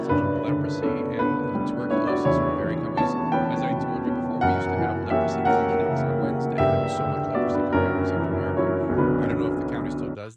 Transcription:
grand piano
Already playing: C#3 F#3 A#3 C#4 E4 F#4 G4 C#5 D5 E5
0.09 G2 D4 B4
0.47 D3
0.82 B3 C#4 D4 A4
1.19 B3 D4 B4
1.55 G3
1.90 B3 D4 E4 C#5
2.07 F#4 D5
2.25 E2 E4 C#5
2.64 E3
2.97 B3 C#4 C#5 A5
3.32 B3 C#4 B4 G5
3.71 B2
4.06 B3 C#4
4.41 F#2 A#4 F#5
4.77 E3
5.10 A#3 C#4 G4 E5
5.45 A#3 C#4 A#4 F#5
5.86 C#3
6.22 A#3 C#4
6.58 G2 G4 E5
6.97 D3
7.35 B3 F#4 D5
7.54 D4 B4
7.73 F#2 C#4 A#4
8.16 E3
8.57 F#3 C#4 E4 C#5
8.89 B1
8.96 D3 F#3 B3 D4 B4

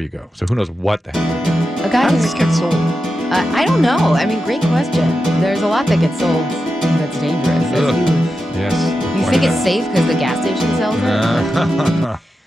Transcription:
steel-string acoustic guitar
1.14 E2 E3 G#3 B3 D4 E4
1.29 G#3 B3 D4 E4
1.45 E2 E3 G#3 B3 D4 E4
1.60 G#3 B3 D4 E4
1.76 G#3 B3 D4 E4
1.92 G#3 B3 D4 E4
2.08 E2 E3 G#3 B3 D4 E4
2.23 G#3 B3 D4 E4
2.40 E2 E3 G#3 B3 D4 E4
2.55 G#3 B3 D4 E4
2.71 E2 E3 G#3 B3 D4 E4
2.87 G#3 B3 D4 E4
3.04 G#3 B3 D4 E4
3.19 G#3 B3 D4 E4
3.34 E2 E3 G#3 B3 D4 E4
3.50 G#3 B3 D4 E4
3.66 E2 E3 G#3 B3 D4 E4
3.82 G#3 B3 D4 E4
3.97 E2 E3 G#3 B3 D4 E4
4.14 G#3 B3 D4 E4
4.29 G#3 B3 D4 E4
4.45 G#3 B3 D4 E4
4.61 E2 E3 G#3 B3 D4 E4
4.76 G#3 B3 D4 E4
4.92 E2 E3 G#3 B3 D4 E4
5.09 G#3 B3 D4 E4
5.24 E2 E3 G#3 B3 D4 E4
5.39 G#3 B3 D4 E4
5.55 G#3 B3 D4 E4
5.71 G#3 B3 D4 E4
5.87 E2 E3 G#3 B3 D4 E4
6.03 G#3 B3 D4 E4
6.18 E2 E3 G#3 B3 D4 E4
6.34 G#3 B3 D4 E4
6.50 G#3 B3 D4 E4
6.66 G#3 B3 D4 E4
6.81 E2 E3 G#3 B3 D4 E4
6.97 G#3 B3 D4 E4
7.12 G#3 B3 D4 E4
7.28 G#3 B3 D4 E4
7.44 E2 E3 G#3 B3 D4 E4
7.60 G#3 B3 D4 E4
7.75 G#3 B3 D4 E4
7.91 G#3 B3 D4 E4
8.07 E2 E3 G#3 B3 D4 E4
8.22 G#3 B3 D4 E4
8.37 G#3 B3 D4 E4
8.53 G#3 B3 D4 E4
8.70 E2 E3 G#3 B3 D4 E4
8.86 G#3 B3 D4 E4
9.01 G#3 B3 D4 E4
9.18 G#3 B3 D4 E4
9.33 E2 E3 G#3 B3 D4 E4
9.48 G#3 B3 D4 E4
9.64 G#3 B3 D4 E4
9.80 G#3 B3 D4 E4
9.96 E2 E3 G#3 B3 D4 E4
10.11 G#3 B3 D4 E4
10.27 G#3 B3 D4 E4
10.44 G#3 B3 D4 E4
10.60 E2 E3 G#3 B3 D4 E4
10.76 G#3 B3 D4 E4
10.91 G#3 B3 D4 E4
11.06 G#3 B3 D4 E4
11.22 A2 E3 G3 C#4 E4
11.37 G3 C#4 E4
11.54 E3 G3 C#4 E4
11.69 G3 C#4 E4
11.85 A2 E3 G3 C#4 E4
12.02 E4

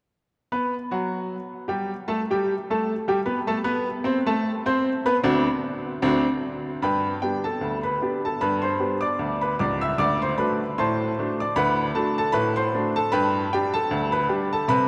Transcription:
upright piano
0.52 B3 B4 B5
0.91 F#3 F#4 F#5
1.68 G3 G4 G5
2.08 A3 A4 A5
2.31 G3 G4 G5
2.70 A3 A4 A5
3.08 G3 G4 G5
3.26 B3 B4 B5
3.47 A3 A4 A5
3.64 B3 B4 B5
4.04 C4 C5 C6
4.26 A3 A4 A5
4.66 C4 C5 C6
5.06 B3 B4 B5
5.23 D2 C4 D4 F#4
6.02 D2 C4 D4 F#4
6.82 G2 B4 G5 B5
7.22 B3 D4 G4 G5
7.44 A4 A5
7.61 D2
7.83 B4 B5
8.02 B3 D4 G4
8.25 A4 A5
8.41 G2 B4 B5
8.62 C5 C6
8.79 B3 D4 G4
9.01 D5 D6
9.19 D2
9.41 B4 B5
9.59 C#1 C#2 D5 D6
9.81 E5 E6
9.98 D2 D5 D6
10.22 C5 C6
10.38 A3 D4 F#4 B4 B5
10.78 A2 C5 A5 C6
11.19 A3 D4 F#4
11.40 D5 D6
11.56 D2 B4 F#5 B5
11.95 A3 D4 F#4 A4 A5
12.18 A4 A5
12.32 A2 B4 B5
12.56 C5 C6
12.75 A3 D4 F#4
12.96 A4 A5
13.12 G2 B4 G5 B5
13.53 G3 D4 G4 G5
13.74 A4 A5
13.91 D2
14.12 B4 B5
14.29 G3 D4 G4
14.53 A4 A5
14.68 C3 B4 B5

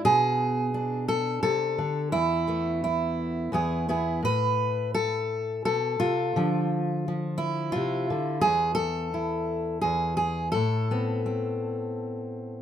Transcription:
steel-string acoustic guitar
0.05 B2 G#4
0.74 D4
1.08 A4
1.43 C3 A4
1.78 D3
2.12 E2 E4
2.48 A3 B3
2.84 E4
3.52 E2 B3 E4 G#4
3.89 B3 E4 G#4
4.23 A2 B4
4.95 A4
5.65 B2 A4
6.00 C3 F4
6.36 D3 F3
7.08 F3
7.38 E4
7.72 C3 F4
8.10 D3
8.41 E2 G#4
8.75 A4
9.14 E4
9.81 E2 G#4
10.17 G#4
10.52 A2 A4
10.91 B3 C4
11.26 C4

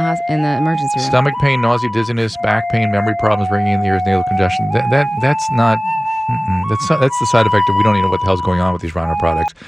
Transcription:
flute
Already playing: F5
0.39 G#5
1.34 B5
2.34 F5
3.29 F#5
4.70 G#5
5.18 A5
6.64 C#6
7.09 B5
9.03 G#5

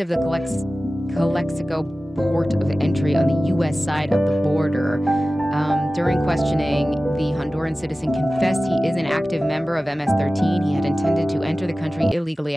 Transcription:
grand piano
0.13 C2 B4 E5
0.50 G2
0.84 C3
1.16 E3 D5
2.17 G1 E4 C5
2.50 G2
2.82 C3
3.14 E3 E5
4.11 G2 B4 D5
4.43 D3
4.74 B3
5.07 D4 G5
5.39 A5
5.70 G5
6.05 D2 B4 F#5
6.38 D3 E5
6.72 B3 D5
7.05 D4 B4
8.07 C3 E5
8.15 F#5
8.23 E5
8.30 F#5
8.37 G3 E5
8.46 F#5
8.55 E5
8.64 F#5
8.71 E5
8.76 E4
9.08 G4 D5
9.41 E5
10.07 G2 E5 G5
10.38 G3 F#5
10.73 E4
11.04 G4 E5
12.00 G2 B4 E5

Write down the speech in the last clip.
of the Calex- Calexico port of entry on the U.S. side of the border. Um, during questioning, the Honduran citizen confessed he is an active member of MS 13. He had intended to enter the country illegally